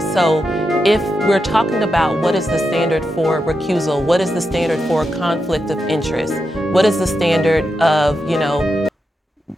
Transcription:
0.00 0.34 G#1 medium
0.00 0.40 G#4 medium
0.17 0.27 G#3 soft
0.17 0.27 C#4 soft
0.17 0.27 F4 soft
0.17 0.27 G#4 soft
0.17 0.26 F5 soft
0.17 snare soft
0.43 0.86 G#1 medium
0.43 0.91 F4 medium
0.43 concert bass drum medium
0.68 0.78 G#3 soft
0.68 0.78 C#4 soft
0.68 0.78 F4 soft
0.68 0.78 G#4 soft
0.68 0.77 F5 soft
0.68 snare soft
0.93 1.36 G#1 medium
0.93 1.47 G#4 medium
0.93 concert bass drum medium
1.19 1.29 G#3 soft
1.19 1.28 C#4 soft
1.19 1.28 F4 soft
1.19 1.28 G#4 soft
1.19 1.28 F5 soft
1.19 snare soft
1.45 1.88 G#1 medium
1.45 1.96 C5 medium
1.45 concert bass drum medium
1.70 1.80 G#3 soft
1.70 1.80 D#4 soft
1.70 1.80 G#4 soft
1.70 1.80 D#5 soft
1.70 snare soft
1.96 2.39 D#2 medium
1.96 2.25 C#5 medium
1.96 concert bass drum medium
2.21 2.31 G#3 soft
2.21 2.31 D#4 soft
2.21 2.31 G#4 soft
2.21 2.47 C5 medium
2.21 2.31 D#5 soft
2.21 snare soft
2.47 2.90 C#2 medium
2.47 2.75 D#5 medium
2.47 concert bass drum medium
2.72 2.82 F3 soft
2.72 2.82 F4 soft
2.72 2.81 G#4 soft
2.72 2.82 G#4 soft
2.72 2.98 C#5 medium
2.72 2.82 F5 soft
2.72 snare soft
2.98 3.36 G#1 soft
2.98 3.10 A#4 medium
2.98 concert bass drum medium
3.23 3.33 F3 soft
3.23 3.33 F4 soft
3.23 3.32 G#4 soft
3.23 3.47 G#4 soft
3.23 3.33 G#4 soft
3.23 3.32 F5 soft
3.23 snare soft
3.49 3.92 D#2 soft
3.49 4.98 G4 soft
3.49 concert bass drum medium
3.74 3.84 A#3 soft
3.74 3.84 D#4 soft
3.74 3.84 A#4 soft
3.74 3.83 D#5 soft
3.74 snare soft
3.99 4.43 A#1 soft
3.99 4.48 A#3 soft
3.99 concert bass drum medium
4.25 4.35 A#3 soft
4.25 4.35 D#4 soft
4.25 4.35 A#4 soft
4.25 4.35 D#5 soft
4.25 snare soft
4.51 4.93 D#2 soft
4.51 4.63 C4 soft
4.51 concert bass drum medium
4.51 snare soft
4.76 4.86 A#3 soft
4.76 5.01 A#3 soft
4.76 4.86 D#4 soft
4.76 4.85 A#4 soft
4.76 4.85 D#5 soft
5.02 5.44 A#1 soft
5.02 5.49 C#4 soft
5.02 concert bass drum medium
5.02 snare soft
5.27 5.37 A#3 soft
5.27 5.37 D#4 soft
5.27 5.36 A#4 soft
5.27 5.36 D#5 soft
5.53 5.95 G#2 soft
5.53 6.01 G#4 soft
5.53 concert bass drum medium
5.78 5.87 C4 soft
5.78 5.88 D#4 soft
5.78 5.87 C5 soft
5.78 5.87 D#5 soft
5.78 snare soft
6.04 6.46 D#2 soft
6.04 6.28 A#4 soft
6.04 concert bass drum medium
6.29 6.38 C4 soft
6.29 6.38 D#4 soft
6.29 6.41 G#4 soft
6.29 6.38 C5 soft
6.29 6.38 D#5 soft
6.29 snare soft
6.54 6.97 G2 soft
6.54 7.02 C#5 medium
6.54 concert bass drum medium
6.80 6.89 A#3 soft
6.80 6.90 D#4 soft
6.80 6.89 A#4 soft
6.80 6.90 D#5 soft
6.80 snare soft
7.05 7.48 G2 soft
7.05 7.17 C#5 medium
7.05 concert bass drum medium
7.31 7.41 A#3 soft
7.31 7.41 D#4 soft
7.31 7.40 A#4 soft
7.31 7.41 D#5 soft
7.31 7.43 D#5 medium
7.31 snare soft
7.56 7.99 G#2 soft
7.56 8.10 C5 medium
7.56 concert bass drum medium
7.82 7.92 G#3 soft
7.82 7.92 D#4 soft
7.82 7.91 G#4 soft
7.82 7.91 D#5 soft
7.82 snare soft
8.07 8.50 D#2 soft
8.07 8.35 C#5 medium
8.07 concert bass drum medium
8.32 8.43 G#3 soft
8.32 8.43 D#4 soft
8.32 8.41 G#4 soft
8.32 8.59 C5 medium
8.32 8.42 D#5 soft
8.32 snare soft
8.58 8.89 G2 medium
8.58 8.89 D#5 medium
8.58 concert bass drum medium
8.83 8.89 A#3 soft
8.83 8.89 C#4 soft
8.83 8.89 D#4 soft
8.83 8.89 A#4 soft
8.83 8.89 D#5 soft
8.83 snare soft

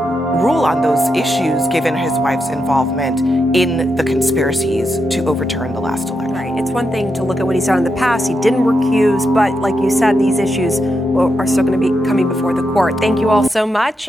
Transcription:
0.00 2.09 F2 medium
0.00 2.09 C3 medium
0.00 13.48 C4 medium
0.00 13.48 G#4 medium
0.00 2.12 F5 medium
0.00 13.48 F5 medium
2.10 13.48 F2 medium
2.10 13.48 C3 medium

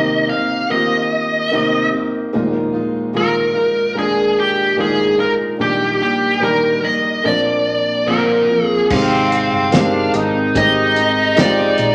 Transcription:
0.00 2.30 C2 soft
0.00 0.31 C3 medium
0.00 2.30 C3 soft
0.00 0.31 D#3 medium
0.00 0.31 A#3 medium
0.00 0.70 A#3 medium
0.00 0.31 C4 medium
0.00 0.70 C4 medium
0.00 1.53 D#4 medium
0.00 0.30 G4 medium
0.00 0.29 D#5 medium
0.29 0.71 C4 soft
0.29 0.71 G4 soft
0.29 0.71 F5 medium
0.34 0.71 A#3 soft
0.70 1.52 D#3 medium
0.70 1.47 A#3 medium
0.70 1.53 A#3 medium
0.70 1.48 C4 medium
0.70 1.52 C4 soft
0.70 1.48 F4 medium
0.70 1.52 G4 medium
0.70 1.89 D#5 medium
1.51 1.92 C3 medium
1.51 1.93 D#3 medium
1.51 2.29 A#3 medium
1.51 1.93 A#3 medium
1.51 2.29 C4 medium
1.51 1.92 C4 medium
1.51 2.30 D#4 medium
1.51 1.91 G4 medium
1.92 2.33 A#3 soft
1.92 2.33 C4 soft
1.92 2.33 G4 medium
2.33 5.55 A#1 medium
2.33 2.73 A#2 medium
2.33 5.56 A#2 medium
2.33 2.74 D#3 medium
2.33 3.10 G#3 medium
2.33 2.74 G#3 medium
2.33 3.11 A#3 medium
2.33 2.73 D#4 medium
2.33 3.11 D#4 medium
2.33 2.71 F4 medium
2.73 3.13 G#3 soft
2.73 3.13 D#4 soft
2.73 3.14 F4 soft
3.13 3.54 A#2 medium
3.13 3.54 D#3 medium
3.13 3.55 G#3 medium
3.13 3.92 G#3 medium
3.13 3.92 A#3 medium
3.13 3.54 D#4 medium
3.13 3.52 F4 medium
3.13 3.93 F4 medium
3.13 3.98 A#4 medium
3.53 3.94 G#3 soft
3.53 3.95 D#4 soft
3.53 3.95 F4 soft
3.94 4.77 D#3 soft
3.94 4.77 G#3 soft
3.94 4.73 G#3 medium
3.94 4.73 A#3 medium
3.94 4.74 D4 medium
3.94 4.78 D#4 soft
3.94 4.78 F4 soft
3.98 4.39 G#4 medium
4.40 4.76 G4 medium
4.77 5.18 A#2 medium
4.77 5.18 D#3 medium
4.77 5.55 G#3 medium
4.77 5.19 G#3 medium
4.77 5.55 A#3 soft
4.77 5.18 D#4 medium
4.77 5.56 D#4 medium
4.77 5.17 F4 medium
4.77 5.20 G#4 medium
5.18 5.60 G#3 soft
5.18 5.60 D#4 soft
5.18 5.59 F4 soft
5.18 5.31 A#4 medium
5.58 7.19 A#1 soft
5.58 6.00 A#2 medium
5.58 7.19 A#2 soft
5.58 6.00 D#3 medium
5.58 6.36 G3 soft
5.58 6.00 G3 medium
5.58 6.00 A#3 medium
5.58 6.37 D4 soft
5.58 5.99 D4 medium
5.58 6.37 D#4 medium
5.58 5.98 G4 medium
5.58 6.02 G4 medium
6.00 6.41 G3 soft
6.00 6.41 A#3 soft
6.00 6.41 D4 soft
6.00 6.41 G4 soft
6.00 6.44 G4 medium
6.39 6.82 A#2 medium
6.39 6.82 D#3 medium
6.39 7.18 G3 medium
6.39 6.82 G3 medium
6.39 7.19 A#3 soft
6.39 6.81 A#3 medium
6.39 6.83 D4 medium
6.39 7.19 D#4 medium
6.39 6.79 G4 medium
6.44 6.85 A#4 medium
6.81 7.23 G3 soft
6.81 7.23 A#3 soft
6.81 7.23 G4 soft
6.81 7.25 D#5 medium
7.23 8.86 A#1 soft
7.23 8.87 A#2 soft
7.23 8.05 F3 soft
7.23 8.03 A#3 medium
7.23 8.06 A#3 medium
7.23 8.03 C4 medium
7.23 8.07 C4 soft
7.23 8.04 D4 medium
7.23 8.07 F4 soft
7.23 8.46 D5 medium
8.06 8.48 A#2 medium
8.06 8.48 D3 medium
8.06 8.48 F3 medium
8.06 8.86 A#3 medium
8.06 8.49 A#3 medium
8.06 8.49 C4 medium
8.06 8.86 C4 medium
8.06 8.47 F4 medium
8.06 8.86 F4 medium
8.06 8.64 A#4 medium
8.48 8.89 F3 soft
8.48 8.90 A#3 soft
8.48 8.89 C4 soft
8.48 8.90 F4 soft
8.64 8.86 G#4 medium
8.90 9.48 G#1 medium
8.90 10.10 C3 medium
8.90 9.71 G#3 medium
8.90 9.69 G#3 medium
8.90 9.69 C4 loud
8.90 9.69 C4 medium
8.90 9.73 C4 medium
8.90 10.14 D#4 medium
8.90 9.69 D#4 medium
8.90 9.75 G4 medium
8.90 9.69 G4 medium
8.90 10.10 F5 loud
8.90 kick loud
8.90 crash loud
9.32 closed hi-hat medium
9.53 10.10 G1 medium
9.72 10.51 D#3 medium
9.72 10.13 G#3 medium
9.72 10.51 G#3 medium
9.72 10.51 C4 medium
9.72 10.14 C4 medium
9.72 10.14 D4 medium
9.72 10.51 G4 medium
9.72 10.12 G4 medium
9.72 snare loud
9.72 closed hi-hat medium
10.14 10.52 G#1 medium
10.14 10.98 C4 soft
10.14 11.95 D#4 loud
10.14 10.97 D#4 medium
10.14 10.95 G4 medium
10.14 closed hi-hat medium
10.55 11.74 G#1 loud
10.55 11.33 G#3 medium
10.55 11.33 C4 medium
10.55 11.34 D#4 medium
10.55 11.34 G4 medium
10.55 11.38 D#5 loud
10.55 kick medium
10.55 closed hi-hat medium
10.95 11.36 C4 soft
10.95 11.37 D#4 soft
10.95 11.37 G4 medium
10.95 closed hi-hat medium
11.36 11.95 G#3 medium
11.36 11.95 C4 medium
11.36 11.95 D#4 medium
11.36 11.44 F4 medium
11.36 11.95 G4 medium
11.36 11.95 D5 medium
11.36 snare loud
11.36 closed hi-hat medium
11.44 11.95 G4 medium
11.78 11.95 A#1 medium
11.78 closed hi-hat medium

